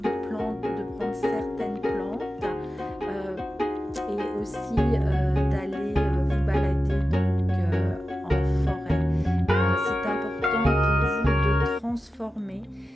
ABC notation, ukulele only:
X:1
M:4/4
L:1/8
Q:"Swing" 1/4=102
K:F#
V:1 name="Ukulele"
[CFGA] [CFA] [CFGA] [CFA] [CFGA] [CFA] [CFGA] [CFA] | [DFG^B] [DFB] [DFGB] [DFB] [DFGB] [DFB] [DFGB] [DFB] | [CFGc] [CFc] [CFGc] [CFc] [CEGc] [CEc] [CEGc] [CEc] | [CFAc] [CFc] [CFAc] [CFc] [CFAc] [CFc] [CFAc] [CFc] |
[CFGA] [CFA] [CFGA] [CFA] [CFGA] [CFA] [CFGA] [CFA] |]